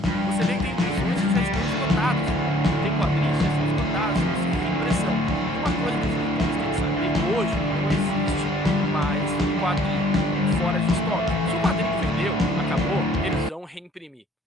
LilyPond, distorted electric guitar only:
\new Staff \with { instrumentName = "Distorted electric guitar" } { \clef bass \time 4/4 \key g \major \tempo 4 = 160 g,4. bes,8 d8 c16 f,16 g,8 g8 | <d, a, d>8 <d, a, d>8 <d, a, d>8 <d, a, d>8 <d, a, d>8 <d, a, d>8 <d, a, d>8 <d, a, d>8 | <d, a, d>8 <d, a, d>8 <d, a, d>8 <d, a, d>8 <d, a, d>8 <d, a, d>8 <f, c f>8 <f, c f>8 | <d, a, d>8 <d, a, d>8 <d, a, d>8 <d, a, d>8 <d, a, d>8 <d, a, d>8 <d, a, d>8 <d, a, d>8 |
<d, a, d>8 <d, a, d>8 <d, a, d>8 <d, a, d>8 <d, a, d>8 <d, a, d>8 <a, e a>8 <a, e a>8 | <g, d g>8 <g, d g>8 <g, d g>8 <g, d g>8 <g, d g>8 <g, d g>8 <g, d g>8 <g, d g>8 | <g, d g>8 <g, d g>8 <g, d g>8 <g, d g>8 <g, d g>8 <g, d g>8 <g, d g>8 <g, d g>8 | <a, e a>8 <a, e a>8 <a, e a>8 <a, e a>8 <a, e a>8 <a, e a>8 <a, e a>8 <a, e a>8 |
<d, a, d>8 <d, a, d>8 <d, a, d>8 <d, a, d>8 <d, a, d>8 <d, a, d>8 <d, a, d>8 <d, a, d>8 | }